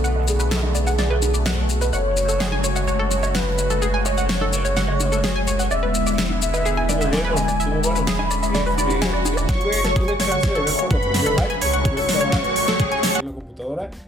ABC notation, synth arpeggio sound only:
X:1
M:4/4
L:1/16
Q:1/4=127
K:F#m
V:1 name="Synth arpeggio sound"
f z2 B A z d f d B z d f z2 B | f z2 A G g c f c A z c f z2 A | G g c f c A z c f z2 A G g c f | d B z d e z2 B G g d e d B z d |
e z2 B G g d e d B d z g d G d | f z2 A G g c f c A z c f z2 A | G g c f c A z c f z2 A G g c f |]